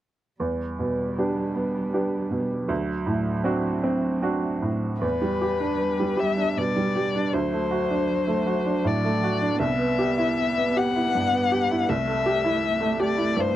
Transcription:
0.40 grand piano E2, cello G3
0.79 grand piano B2
1.18 grand piano B3 D4 G4
1.55 grand piano B3
1.93 grand piano B3 D4 G4
2.31 grand piano B2
2.69 grand piano D2, cello F#3
3.07 grand piano A2
3.44 grand piano C4 D4 F#4
3.83 grand piano C4
4.22 grand piano C4 D4 F#4
4.62 grand piano A2
5.01 grand piano E2, cello G3, violin B4
5.22 grand piano G3
5.42 grand piano G4
5.60 grand piano D4
6.00 grand piano G3
6.17 grand piano G4, violin E5
6.37 grand piano D4
6.57 grand piano B2, violin D5
6.77 grand piano G3
6.96 grand piano G4
7.15 grand piano D4
7.34 grand piano D2, cello F#3, violin C5
7.52 grand piano A3
7.71 grand piano F#4
7.91 grand piano D4
8.28 grand piano A3
8.47 grand piano F#4
8.66 grand piano D4
8.85 grand piano A2, violin D5
9.05 grand piano A3
9.23 grand piano F#4
9.41 grand piano D4
9.60 grand piano C2, cello B3, violin E5
9.79 grand piano B3
9.99 grand piano G4
10.18 grand piano E4
10.57 grand piano B3
10.77 grand piano G4, violin F#5
10.96 grand piano E4
11.15 grand piano G2
11.33 grand piano B3
11.52 grand piano G4
11.71 grand piano E4
11.89 grand piano C2, cello A3, violin E5
12.08 grand piano A3
12.26 grand piano G4
12.44 grand piano E4
12.81 grand piano A3
13.00 grand piano G4, violin D5
13.17 grand piano E4
13.36 grand piano G2
13.40 violin C5

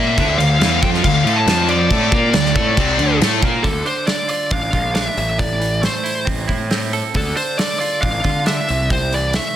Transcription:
Already playing: picked electric bass A#2, distorted electric guitar A#3 A#4, lead electric guitar E5
0.17 picked electric bass D2, distorted electric guitar D3 D4, kick, crash
0.38 picked electric bass D2, distorted electric guitar D3, lead electric guitar F5, crash
0.60 picked electric bass E2, distorted electric guitar E3, lead electric guitar F5, snare, crash
0.64 distorted electric guitar E4
0.82 picked electric bass F2, distorted electric guitar F3 F4, lead electric guitar G5, kick, crash
0.94 snare
1.04 picked electric bass D2, distorted electric guitar D3, lead electric guitar F5, kick, crash
1.24 picked electric bass A2, distorted electric guitar A3 A4, crash
1.36 lead electric guitar A5
1.46 picked electric bass F2, distorted electric guitar F3 F4, snare, crash
1.69 lead electric guitar D5, crash
1.90 picked electric bass A2, distorted electric guitar A3 A4, kick, crash
2.12 picked electric bass A#2, distorted electric guitar A#3 A#4, kick, crash
2.33 picked electric bass D2, distorted electric guitar D3, snare, crash
2.45 snare
2.55 picked electric bass A2, distorted electric guitar A3 A4, kick, crash
2.77 picked electric bass C2, distorted electric guitar C3 C4, kick, crash
2.99 picked electric bass D2, distorted electric guitar D3 D4, crash
3.19 picked electric bass A2, distorted electric guitar A3 A4, snare, crash
3.24 distorted electric guitar A4
3.42 picked electric bass A#2, distorted electric guitar A#3 A#4, kick, crash
3.46 distorted electric guitar A#4
3.63 picked electric bass D2, clean electric guitar D3, lead electric guitar A4, kick, open hi-hat
3.86 clean electric guitar D4, lead electric guitar C5, open hi-hat
4.06 clean electric guitar D3, lead electric guitar D5, snare, open hi-hat
4.28 clean electric guitar F4, lead electric guitar D5, open hi-hat
4.51 picked electric bass A1, clean electric guitar D4, lead electric guitar F5, kick, open hi-hat
4.73 picked electric bass A#1, clean electric guitar F4, kick, open hi-hat
4.95 clean electric guitar D4, lead electric guitar F5, snare, open hi-hat
5.06 lead electric guitar E5
5.16 picked electric bass A1, clean electric guitar A2, open hi-hat
5.38 clean electric guitar A2, lead electric guitar D5, kick, open hi-hat
5.60 clean electric guitar E3, open hi-hat
5.82 clean electric guitar A3, lead electric guitar C5, snare, open hi-hat
6.04 clean electric guitar E4, open hi-hat
6.25 picked electric bass A1, clean electric guitar C4, kick, open hi-hat
6.48 picked electric bass A2, clean electric guitar E4, kick, open hi-hat
6.71 clean electric guitar C4, snare, open hi-hat
6.93 clean electric guitar A4, open hi-hat
7.14 picked electric bass D2, clean electric guitar D3, lead electric guitar A4, kick, open hi-hat
7.36 clean electric guitar D4, lead electric guitar C5, open hi-hat
7.58 clean electric guitar D3, lead electric guitar D5, snare, open hi-hat
7.79 clean electric guitar F4, lead electric guitar D5, open hi-hat
8.01 picked electric bass A1, clean electric guitar D4, lead electric guitar F5, kick, open hi-hat
8.24 picked electric bass D3, clean electric guitar F4, kick, open hi-hat
8.46 clean electric guitar D4, lead electric guitar E5, snare, open hi-hat
8.68 picked electric bass C2, clean electric guitar C3, open hi-hat
8.90 clean electric guitar C3, lead electric guitar C5, kick, open hi-hat
9.13 clean electric guitar E3, lead electric guitar D5, open hi-hat
9.33 clean electric guitar A3, lead electric guitar E5, snare, open hi-hat

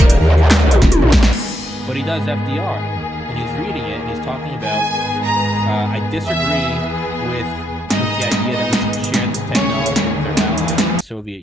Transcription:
Already playing: wobble bass D#1, string section D#3 D#4 G4 A#4, violin section A#3 A#4
0.10 closed hi-hat
0.20 wobble bass D#2
0.51 snare, clap, closed hi-hat
0.71 closed hi-hat, high tom
0.82 wobble bass D#1, kick, snare, closed hi-hat
0.92 closed hi-hat, mid tom
1.02 wobble bass A#1, mid tom
1.12 kick, snare, closed hi-hat
1.23 snare
1.33 string section G#2 D#3 B3 G#4, crash
2.97 string section D#2 A#3
4.62 string section G#2 B3 G#4, violin section G#5
5.23 violin section A#5
6.26 string section E2 E3 B3 G#4, violin section E5
7.90 string section G#2 D#3 B3 G#4, violin section D#4 D#5, snare, closed hi-hat, riser
8.22 closed hi-hat
8.32 snare, closed hi-hat
8.52 violin section D#4 D#5
8.73 snare, closed hi-hat
8.93 closed hi-hat
9.04 closed hi-hat
9.14 snare, closed hi-hat
9.34 closed hi-hat
9.55 string section D#2 A#3, violin section C#4 C#5, snare, closed hi-hat
9.86 closed hi-hat
9.96 snare, closed hi-hat
10.37 snare, closed hi-hat
10.58 closed hi-hat
10.68 closed hi-hat
10.78 snare, closed hi-hat

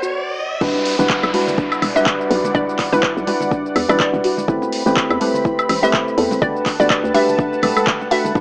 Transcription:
Already playing: fm bass G1, analog synth pad B3 F#4 A4, ambient pad A4 D5, riser
0.02 synth arpeggio sound F#4, shaker
0.61 fm bass E1, synth stab G3 D4 E4 F#4 B4, synth arpeggio sound D4, analog synth pad D5 F#5, kick, crash, downlifter, shaker
0.75 high bongo, shaker
0.86 open hi-hat
0.99 fm bass E1, synth stab G3 D4 E4 F#4 B4, synth arpeggio sound E4, shaker
1.10 kick, clap, shaker
1.23 fm bass B1, high bongo, high woodblock, shaker
1.33 synth stab G3 D4 E4 F#4 B4, synth arpeggio sound F#4, open hi-hat, high conga
1.48 low conga, shaker
1.58 synth arpeggio sound D4, kick, high bongo, shaker
1.72 high woodblock, shaker
1.82 fm bass E1, open hi-hat, high conga, high woodblock
1.95 synth stab G3 D4 E4 F#4 B4, synth arpeggio sound E4, synth pluck E5, high conga, shaker
2.06 kick, clap, high bongo, shaker
2.21 shaker
2.30 fm bass B1, synth arpeggio sound F#4, open hi-hat
2.44 high bongo, high conga, low conga, shaker
2.54 fm bass E1, synth stab G3 D4 E4 F#4 B4, synth arpeggio sound D4, synth pluck D5, kick, shaker
2.69 shaker
2.79 kick, clap, open hi-hat
2.92 fm bass E1, synth stab G3 D4 E4 F#4 B4, synth arpeggio sound E4, synth pluck B4, high bongo, shaker
3.03 synth pluck B4, kick, clap, shaker
3.17 fm bass B1, shaker
3.26 synth stab G3 D4 E4 F#4 B4, synth arpeggio sound F#4, open hi-hat, high bongo, high conga
3.40 low conga, shaker
3.51 synth arpeggio sound D4, kick, shaker
3.66 shaker
3.75 fm bass E2, open hi-hat, high bongo, high conga, high woodblock
3.88 fm bass A1, synth stab G3 D4 E4 F#4 B4, synth arpeggio sound E4, synth pluck D5, high conga, high woodblock, shaker
4.00 synth pluck D5, kick, clap, shaker
4.14 fm bass E1, high bongo, shaker
4.24 synth arpeggio sound F#4, open hi-hat
4.37 high conga, low conga, shaker
4.48 fm bass A1, synth stab A3 C4 E4 G4 B4, analog synth pad C4 B5, synth arpeggio sound E4, kick, shaker
4.62 high bongo, shaker
4.72 open hi-hat
4.86 fm bass A1, synth stab A3 C4 E4 G4 B4, synth arpeggio sound G4, shaker
4.97 kick, clap, high bongo, shaker
5.10 fm bass E2, high woodblock, shaker
5.20 synth stab A3 C4 E4 G4 B4, synth arpeggio sound A4, open hi-hat, high conga
5.34 low conga, shaker
5.45 synth arpeggio sound E4, kick, high bongo, shaker
5.59 high woodblock, shaker
5.69 fm bass A1, open hi-hat, high conga, high woodblock
5.82 synth stab A3 C4 E4 G4 B4, synth arpeggio sound G4, synth pluck E5, high bongo, high conga, shaker
5.93 kick, clap, shaker
6.08 shaker
6.18 fm bass E2, synth arpeggio sound A4, open hi-hat
6.31 high bongo, high conga, low conga, shaker
6.42 fm bass G1, synth stab A3 D4 F#4 G4 B4, synth arpeggio sound D4, analog synth pad B4 F#5 A5, synth pluck D5, kick, shaker
6.56 shaker
6.66 kick, clap, open hi-hat, high bongo
6.79 fm bass G1, synth stab A3 D4 F#4 G4 B4, synth arpeggio sound F#4, synth pluck D5, shaker
6.90 synth pluck D5, kick, clap, shaker
7.04 fm bass D2, shaker
7.14 synth stab A3 D4 F#4 G4 B4, synth arpeggio sound G4, synth pluck E5, open hi-hat, high bongo, high conga
7.29 low conga, shaker
7.39 synth arpeggio sound D4, kick, shaker
7.53 high bongo, shaker
7.62 fm bass D1, synth stab A3 D4 F#4 G4 B4, synth arpeggio sound B4, open hi-hat, high conga, high woodblock
7.76 synth arpeggio sound A4, high conga, high woodblock, shaker
7.87 kick, clap, shaker
8.01 high bongo, shaker
8.11 synth stab A3 D4 F#4 G4 B4, synth arpeggio sound F#4, synth pluck E5, open hi-hat
8.24 high conga, low conga, shaker
8.35 fm bass E1, synth stab G3 D4 E4 F#4 B4, synth arpeggio sound D4, analog synth pad D5, kick, shaker

